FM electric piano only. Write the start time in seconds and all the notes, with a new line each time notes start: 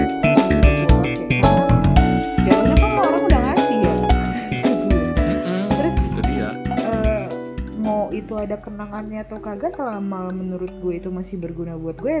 Already playing: C#4 E4 F#4 A4
0.35 C#4 E4 F#4 A4
0.89 B3 D4 E4 A4
1.43 C#4 D4 E4 A4
1.97 C#4 D4 E4 A4
2.50 C#4 D4 E4 A4
3.04 C#4 D4 E4 G#4
3.11 A4
3.56 C#4 D4 E4 B4
3.83 B3 D4 F#4 G#4
4.63 B3 D4 F#4 G#4
5.16 B3 D4 F#4 B4
5.70 G3 C4 D#4 E4
5.77 F4
6.24 B3 D4 E4 F#4
6.77 B3 D4 E4 F#4
7.31 B3 D4 E4 F#4
7.84 B3 C#4 E4 G4
8.38 A3 C#4 E4 F4
8.45 F#4
8.91 A3 C#4 E4 F#4
9.44 A3 C#4 E4 F#4
9.98 A3 C#4 E4 F#4